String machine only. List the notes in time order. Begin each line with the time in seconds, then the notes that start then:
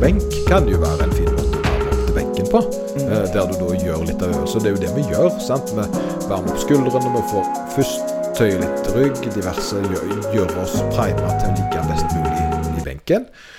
2.19 F#3 G#3 B3 G#4
5.94 E3 C4 D4 F#4
6.47 F3 B3 C#4 G#4
8.61 D#4
10.75 F#3 A#4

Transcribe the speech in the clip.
benk, kan jo være en fin måte å varme opp til benken på. Mm. Uh, der du da gjør litt av øvelser. Det er jo det vi gjør. sant? Vi varmer opp skuldrene. Vi får først tøye litt rygg, diverse gjør, gjør oss prima til å ligge best mulig i benken.